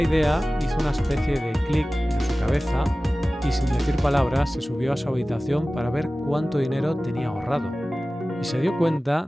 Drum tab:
HH |x-----o-----x-----x-----x-----x-x-x-x-----x-----|x-----x-----x-----x-----x-----x-x-x-x-----x-----|x-----x-----x-----x-x-x-x-----x-x-x-x-----x-----|------------------------------------------------|
SD |------------------------o-----------------------|---------------------o--o-----------------------|------------------------o-----o-----------------|------------------------------------------------|
BD |o-----o-----------------------o-----o-----------|o-----o-----------------------o-----------o-----|o-----o-----------------------o-----o-----o-----|------------------------------------------------|

HH |------------------------------------------------|------------------------------------------------|
SD |------------------------------------------------|------------------------------------------------|
BD |------------------------------------------------|------------------------------------------------|